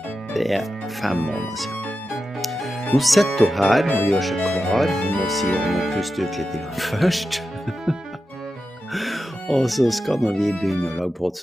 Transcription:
0.03 0.50 A2 medium
0.03 0.11 C#4 medium
0.03 0.11 A4 medium
0.03 0.12 E5 medium
0.29 0.38 C#4 medium
0.29 0.38 A4 medium
0.29 0.37 D5 medium
0.54 1.01 A2 medium
0.54 0.62 C#4 medium
0.54 0.64 A4 medium
0.54 0.63 E5 medium
0.81 0.89 C#4 medium
0.81 0.89 A4 medium
0.81 0.86 F#5 loud
0.95 1.08 G#5 medium
1.06 1.52 A2 medium
1.06 1.14 C#4 medium
1.06 1.16 A4 medium
1.06 1.31 A5 loud
1.32 1.40 C#4 medium
1.32 1.41 A4 medium
1.32 1.59 B5 medium
1.58 2.04 A2 medium
1.58 1.66 C#4 medium
1.58 1.66 A4 medium
1.58 1.85 C#6 loud
1.83 1.92 C#4 medium
1.83 1.91 A4 medium
1.83 2.09 A5 loud
2.08 2.55 B2 medium
2.08 2.18 D4 medium
2.08 2.16 G#4 medium
2.08 2.17 G#5 loud
2.34 2.43 D4 medium
2.34 2.42 G#4 medium
2.34 2.61 F#5 loud
2.59 3.05 B2 loud
2.59 2.68 D4 medium
2.59 2.67 G#4 medium
2.59 2.84 G#5 loud
2.85 2.93 D4 medium
2.85 2.93 G#4 medium
2.85 2.98 A5 loud
3.00 3.12 B5 loud
3.11 3.56 C#3 loud
3.11 3.19 C#4 medium
3.11 3.19 A4 medium
3.11 3.37 C#6 loud
3.36 3.45 C#4 medium
3.36 3.44 A4 medium
3.36 3.46 A5 loud
3.60 4.07 C#3 loud
3.60 3.69 C#4 medium
3.60 3.69 A4 medium
3.60 3.70 A5 loud
3.86 3.94 C#4 medium
3.86 3.95 A4 medium
3.86 4.11 E5 loud
4.11 5.15 F#2 loud
4.11 4.59 C#4 loud
4.11 4.60 A4 medium
4.11 4.20 F#5 loud
4.38 4.63 E5 loud
4.62 5.12 C#4 loud
4.62 5.12 A4 loud
4.62 4.72 F#5 loud
4.87 5.03 G#5 loud
5.01 5.14 A5 loud
5.12 6.20 D2 loud
5.12 6.20 D4 loud
5.12 6.15 A4 medium
5.12 5.54 B5 loud
5.52 5.66 A5 loud
5.65 5.90 G#5 loud
5.91 5.99 F#5 loud
6.17 8.10 E2 medium
6.17 6.70 C#4 medium
6.17 6.69 A4 medium
6.17 6.73 F#5 medium
6.69 7.00 B3 medium
6.69 7.25 A4 medium
6.69 7.77 E5 medium
6.98 7.26 A3 medium
7.23 7.52 B3 medium
7.23 8.09 G#4 medium
7.50 7.64 C#4 medium
7.65 7.79 D4 medium
7.77 8.04 E4 medium
8.04 8.12 D4 medium
8.29 8.57 C#3 medium
8.29 8.54 C#4 medium
8.29 8.57 C#5 medium
8.29 8.38 C#6 medium
8.55 8.81 B2 medium
8.55 8.64 B3 soft
8.55 8.82 B4 medium
8.55 8.80 B5 medium
8.81 8.89 A2 medium
8.81 9.09 A3 soft
8.81 9.06 A4 medium
8.81 8.89 A5 medium
9.06 9.35 E3 medium
9.06 9.32 E4 soft
9.06 9.14 E5 medium
9.06 9.32 E6 medium
9.32 9.73 F#3 medium
9.32 9.73 F#4 medium
9.32 9.72 F#5 medium
9.32 9.74 F#6 medium
9.71 9.84 A3 medium
9.71 9.84 A4 medium
9.71 9.83 A5 medium
9.71 9.86 A6 medium
9.84 10.25 G#3 medium
9.84 10.22 G#4 medium
9.84 10.22 G#5 medium
9.84 10.24 G#6 medium
10.22 10.36 F#3 medium
10.22 10.28 F#4 medium
10.22 10.36 F#5 medium
10.22 10.30 F#6 medium
10.34 10.72 E3 medium
10.34 10.72 E4 medium
10.34 10.70 E5 medium
10.34 10.69 E6 medium
10.69 10.99 D3 medium
10.69 10.99 D4 medium
10.69 10.99 D5 medium
10.69 10.99 D6 medium

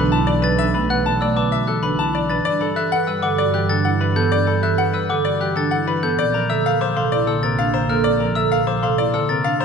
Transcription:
0.00 2.35 B1 loud
0.00 0.17 D3 medium
0.00 0.17 D4 loud
0.00 0.17 B4 medium
0.00 0.17 B5 medium
0.12 0.32 E4 medium
0.12 0.32 A5 loud
0.27 0.48 E3 medium
0.27 0.48 D5 medium
0.27 0.48 B5 medium
0.42 0.63 D4 medium
0.42 0.63 B4 medium
0.42 0.63 B4 loud
0.42 0.64 A6 loud
0.58 0.79 D4 medium
0.58 0.79 E5 loud
0.74 0.95 A3 medium
0.74 0.94 B4 medium
0.74 0.95 B5 medium
0.90 1.10 E3 medium
0.90 1.10 B4 loud
0.90 1.10 F#5 medium
0.90 1.10 F#6 loud
1.05 1.25 D5 medium
1.05 1.26 A5 loud
1.21 1.41 A3 medium
1.21 1.41 D5 medium
1.21 1.41 E6 medium
1.36 1.57 D3 medium
1.36 1.56 B4 medium
1.36 1.57 A5 medium
1.36 1.57 D6 medium
1.51 1.72 F#4 medium
1.51 1.72 E5 medium
1.67 1.88 E3 medium
1.67 1.88 A4 medium
1.67 1.88 F#6 medium
1.83 2.03 D3 medium
1.83 2.03 D4 medium
1.83 2.03 B4 medium
1.83 2.03 B5 medium
1.98 2.19 E4 medium
1.98 2.19 A5 medium
2.14 2.34 E3 medium
2.14 2.35 D5 medium
2.14 2.34 B5 medium
2.29 2.50 D4 medium
2.29 2.50 B4 medium
2.29 2.50 A6 medium
2.45 6.08 G2 medium
2.45 2.65 D4 medium
2.45 2.65 D5 loud
2.61 2.81 G3 medium
2.61 2.81 A4 medium
2.61 2.81 B5 medium
2.76 2.96 E3 medium
2.76 2.96 A4 loud
2.76 2.96 E5 medium
2.76 2.96 F#6 loud
2.92 3.12 B4 medium
2.92 3.12 F#5 loud
3.07 3.28 G3 medium
3.07 3.28 B4 medium
3.07 3.28 E6 medium
3.22 3.43 D3 medium
3.22 3.43 A4 loud
3.22 3.43 F#5 medium
3.22 3.43 D6 medium
3.38 3.59 F#4 medium
3.38 3.59 D5 medium
3.54 3.74 E3 medium
3.54 3.74 G4 medium
3.54 3.74 F#6 medium
3.69 3.90 D3 medium
3.69 3.90 D4 medium
3.69 3.90 A4 medium
3.69 3.90 A6 loud
3.85 4.05 E4 medium
3.85 4.05 F#5 medium
4.01 4.21 E3 medium
4.01 4.21 B4 medium
4.01 4.21 B5 medium
4.16 4.36 B3 medium
4.16 4.36 A4 medium
4.16 4.36 G6 loud
4.32 4.52 D4 medium
4.32 4.52 D5 loud
4.47 4.68 G3 medium
4.47 4.67 A4 medium
4.47 4.68 B5 medium
4.63 4.83 E3 medium
4.63 4.83 A4 loud
4.63 4.83 E5 medium
4.63 4.83 F#6 loud
4.78 4.99 B4 medium
4.78 4.98 F#5 loud
4.93 5.14 G3 medium
4.93 5.14 B4 medium
4.93 5.14 E6 medium
5.09 5.30 D3 medium
5.09 5.30 A4 medium
5.09 5.30 F#5 medium
5.09 5.30 D6 medium
5.25 5.45 F#4 medium
5.25 5.45 D5 medium
5.40 5.61 E3 medium
5.40 5.61 G4 medium
5.40 5.61 F#6 medium
5.56 5.76 D3 medium
5.56 5.76 D4 loud
5.56 5.76 A4 medium
5.56 5.77 A6 medium
5.71 5.92 E4 medium
5.71 5.92 F#5 medium
5.87 6.07 E3 medium
5.87 6.07 B4 medium
5.87 6.08 B5 medium
6.03 6.23 B3 medium
6.03 6.23 A4 medium
6.03 6.23 A4 loud
6.03 6.23 G6 loud
6.19 9.65 A#1 medium
6.19 6.39 C4 medium
6.19 6.39 D5 loud
6.34 6.54 F3 medium
6.34 6.54 A#4 medium
6.34 6.54 A#5 medium
6.49 6.69 D3 medium
6.49 6.70 A4 loud
6.49 6.70 E5 medium
6.49 6.70 E6 medium
6.65 6.85 A#4 medium
6.65 6.85 F5 loud
6.81 7.01 F3 medium
6.81 7.01 C5 medium
6.81 7.01 D6 medium
6.96 7.16 C3 medium
6.96 7.16 A4 loud
6.96 7.16 F5 medium
6.96 7.16 C6 medium
7.12 7.32 E4 medium
7.12 7.32 D5 medium
7.27 7.47 D3 medium
7.27 7.47 A4 medium
7.27 7.47 E6 medium
7.42 7.63 C3 medium
7.42 7.63 C4 loud
7.42 7.63 A#4 medium
7.42 7.63 A6 medium
7.58 7.78 D4 medium
7.58 7.78 F5 loud
7.74 7.94 D3 medium
7.74 7.94 C5 medium
7.74 7.94 A#5 medium
7.89 8.10 A#3 medium
7.89 8.09 A4 loud
7.89 8.10 A#4 medium
7.89 8.10 F6 loud
8.04 8.25 C4 medium
8.04 8.25 D5 loud
8.20 8.41 F3 medium
8.20 8.40 A#4 medium
8.20 8.41 A#5 medium
8.35 8.56 D3 medium
8.35 8.56 A4 loud
8.35 8.56 E5 medium
8.35 8.56 E6 loud
8.51 8.72 A#4 medium
8.51 8.72 F5 loud
8.67 8.87 F3 medium
8.67 8.87 C5 medium
8.67 8.87 D6 medium
8.82 9.03 C3 medium
8.82 9.03 A4 medium
8.82 9.03 F5 medium
8.82 9.03 C6 medium
8.98 9.18 E4 medium
8.98 9.18 D5 medium
9.14 9.34 D3 medium
9.14 9.34 A4 medium
9.14 9.34 E6 medium
9.29 9.50 C3 medium
9.29 9.49 C4 medium
9.29 9.49 A#4 medium
9.29 9.49 A6 loud
9.44 9.65 D4 medium
9.44 9.65 F5 loud
9.60 9.65 D3 medium
9.60 9.65 C5 medium
9.60 9.65 A#5 medium

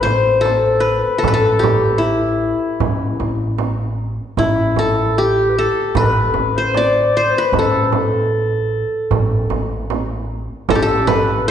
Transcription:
0.00 0.40 A4 medium
0.00 0.86 C5 medium
0.00 0.46 C5 medium
0.05 1.01 A1 medium
0.05 frame drum medium
0.41 1.18 A4 medium
0.41 0.86 A4 medium
0.45 frame drum medium
0.80 1.27 B4 medium
0.80 1.26 B4 medium
1.18 1.33 A4 medium
1.23 2.52 A1 medium
1.23 1.36 A4 medium
1.23 frame drum loud
1.28 2.37 B4 medium
1.34 2.51 A4 medium
1.34 2.03 A4 medium
1.59 2.85 G4 medium
1.63 frame drum medium
1.98 3.54 E4 medium
1.98 3.59 E4 medium
2.80 3.13 A1 medium
2.80 frame drum medium
3.20 4.16 A1 medium
3.20 frame drum medium
3.58 frame drum medium
4.37 5.66 A1 medium
4.37 5.78 E4 medium
4.37 4.79 E4 medium
4.37 frame drum medium
4.76 5.16 A4 medium
4.76 5.58 A4 medium
4.76 frame drum medium
5.17 5.51 G4 medium
5.17 6.44 G4 medium
5.49 5.59 B4 medium
5.57 5.98 A4 medium
5.57 6.76 A4 medium
5.95 6.27 A1 medium
5.95 6.58 B4 medium
5.95 6.64 B4 medium
5.95 frame drum medium
6.34 7.31 A1 medium
6.34 frame drum medium
6.57 6.77 C5 medium
6.57 7.16 C5 medium
6.74 7.32 D5 medium
6.74 7.76 D5 medium
6.74 frame drum medium
7.17 7.44 C5 medium
7.30 7.36 C5 soft
7.34 7.54 B4 medium
7.34 8.47 B4 medium
7.52 8.81 A1 medium
7.52 9.87 A4 medium
7.52 frame drum medium
7.59 9.89 A4 medium
7.92 frame drum medium
9.11 9.43 A1 medium
9.11 frame drum medium
9.50 10.46 A1 medium
9.50 frame drum medium
9.90 frame drum medium
10.69 11.51 A1 medium
10.69 10.82 A4 medium
10.69 frame drum loud
10.75 11.51 G4 medium
10.82 11.51 A4 medium
10.82 11.07 A4 medium
11.07 11.51 B4 medium
11.07 11.17 B4 medium
11.07 frame drum medium
11.15 11.25 A4 medium
11.23 11.48 B4 medium

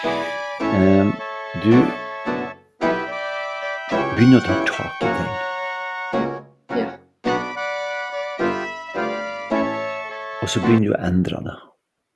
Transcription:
0.03 0.27 B1 medium
0.03 0.20 B2 medium
0.03 0.20 E3 medium
0.03 0.21 G#3 medium
0.03 0.21 B3 medium
0.03 0.27 B3 medium
0.03 0.21 E4 medium
0.03 0.28 E4 medium
0.03 0.28 G#4 medium
0.03 0.57 D5 medium
0.07 0.58 G#5 medium
0.07 0.58 B5 medium
0.07 0.63 D6 loud
0.60 0.83 A1 loud
0.60 0.68 E3 medium
0.60 0.69 A3 loud
0.60 0.83 C#4 medium
0.60 0.69 C#4 medium
0.60 0.69 E4 loud
0.60 0.84 E4 medium
0.60 0.84 A4 medium
0.60 1.12 C#5 medium
0.60 1.18 E5 medium
0.60 1.19 A5 medium
0.60 1.13 C#6 loud
1.16 2.50 A4 medium
1.16 2.51 C#5 medium
1.16 2.52 E5 medium
1.20 2.52 A5 medium
1.70 1.95 B1 loud
1.70 1.80 B2 medium
1.70 1.80 D3 medium
1.70 1.80 A3 medium
1.70 1.94 B3 medium
1.70 1.80 B3 loud
1.70 1.94 D4 medium
1.70 1.81 F#4 loud
1.70 1.94 A4 medium
2.26 2.49 F#1 medium
2.26 2.42 B2 medium
2.26 2.43 D3 medium
2.26 2.43 A3 medium
2.26 2.49 B3 medium
2.26 2.43 B3 medium
2.26 2.49 D4 medium
2.26 2.43 F#4 medium
2.26 2.49 A4 medium
2.80 3.05 B1 loud
2.80 2.90 B2 loud
2.80 2.90 E3 loud
2.80 2.90 G3 loud
2.80 3.04 B3 medium
2.80 2.90 B3 loud
2.80 3.04 E4 medium
2.80 2.91 E4 loud
2.80 3.04 G4 loud
2.80 3.07 B4 medium
2.80 3.89 E5 medium
2.80 3.10 G5 medium
2.80 3.08 B5 loud
3.09 3.60 D5 medium
3.09 3.89 G5 medium
3.09 3.89 B5 medium
3.09 3.61 D6 loud
3.61 3.75 D5 medium
3.61 3.77 D6 loud
3.89 4.15 C#2 loud
3.89 4.00 C#3 medium
3.89 4.00 E3 loud
3.89 4.00 G3 loud
3.89 4.15 C#4 medium
3.89 4.00 C#4 loud
3.89 4.15 E4 medium
3.89 4.01 E4 loud
3.89 4.15 G4 loud
3.89 4.02 E5 medium
3.89 4.04 E6 loud
3.94 5.00 G5 medium
3.94 5.00 C#6 medium
4.17 4.44 F#5 loud
4.17 4.44 F#6 loud
4.44 4.70 G1 medium
4.44 4.64 C#3 medium
4.44 4.64 E3 medium
4.44 4.64 G3 medium
4.44 4.71 C#4 medium
4.44 4.71 E4 medium
4.44 4.71 G4 medium
4.44 4.57 F#5 medium
4.44 4.59 F#6 loud
4.49 4.65 C#4 medium
4.49 4.65 E4 medium
4.72 4.85 E5 medium
4.72 4.87 E6 loud
5.01 5.26 F#1 loud
5.01 5.10 C#3 medium
5.01 5.11 F#3 medium
5.01 5.11 A#3 loud
5.01 5.25 A#3 medium
5.01 5.25 C#4 medium
5.01 5.11 C#4 loud
5.01 5.25 F#4 loud
5.01 5.11 F#4 loud
5.01 6.10 C#5 medium
5.01 6.11 C#6 loud
5.05 6.12 F#5 medium
5.05 6.12 A#5 medium
6.12 6.37 C#2 loud
6.12 6.22 C#3 medium
6.12 6.23 F#3 medium
6.12 6.23 A#3 medium
6.12 6.37 A#3 medium
6.12 6.23 C#4 loud
6.12 6.38 C#4 medium
6.12 6.23 F#4 loud
6.12 6.38 F#4 medium
6.69 6.95 F#1 medium
6.69 6.87 C#3 medium
6.69 6.88 F#3 medium
6.69 6.88 A#3 medium
6.69 6.95 A#3 medium
6.69 6.88 C#4 medium
6.69 6.95 C#4 medium
6.69 6.88 F#4 medium
6.69 6.95 F#4 medium
7.24 7.51 B1 medium
7.24 7.35 B2 medium
7.24 7.35 F#3 medium
7.24 7.35 B3 medium
7.24 7.51 B3 medium
7.24 7.36 D4 loud
7.24 7.51 D4 medium
7.24 7.36 F#4 medium
7.24 7.51 F#4 medium
7.24 7.40 F#5 medium
7.29 7.55 B5 medium
7.29 7.55 D6 medium
7.29 7.42 F#6 loud
7.56 8.08 D5 medium
7.56 8.37 F#5 medium
7.56 8.37 B5 medium
7.56 8.09 D6 loud
8.12 8.38 D5 medium
8.12 8.42 D6 medium
8.39 8.64 G1 loud
8.39 8.49 G3 medium
8.39 8.63 B3 medium
8.39 8.49 B3 medium
8.39 8.64 F4 medium
8.39 8.49 F4 loud
8.39 8.64 G4 medium
8.39 8.86 E5 medium
8.39 8.96 B5 medium
8.39 8.89 E6 loud
8.88 8.95 E5 medium
8.88 8.97 E6 medium
8.94 9.20 D2 medium
8.94 9.12 G3 medium
8.94 9.13 B3 medium
8.94 9.20 B3 medium
8.94 9.13 F4 medium
8.94 9.20 F4 medium
8.94 9.20 G4 medium
8.94 9.48 D5 medium
8.94 9.49 F5 medium
8.94 9.49 B5 medium
8.94 9.49 D6 loud
9.25 9.52 G1 medium
9.50 9.76 A1 medium
9.50 9.60 E3 medium
9.50 9.60 A3 loud
9.50 9.61 C#4 loud
9.50 9.75 C#4 medium
9.50 9.61 E4 loud
9.50 9.75 E4 medium
9.50 9.76 A4 medium
9.50 10.04 C#5 medium
9.55 10.09 E5 medium
9.55 10.09 A5 medium
9.55 10.11 C#6 loud
10.09 10.78 A4 medium
10.09 10.61 C#5 medium
10.09 10.78 E5 medium
10.09 10.78 A5 medium
10.62 10.78 A1 loud
10.62 10.71 D3 medium
10.62 10.72 A3 loud
10.62 10.78 C4 medium
10.62 10.72 C4 loud
10.62 10.78 D4 medium
10.62 10.72 F#4 loud
10.62 10.78 F#4 loud

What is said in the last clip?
Eh, Du begynner å ta tak i ting. Ja. Og så begynner du å endre det.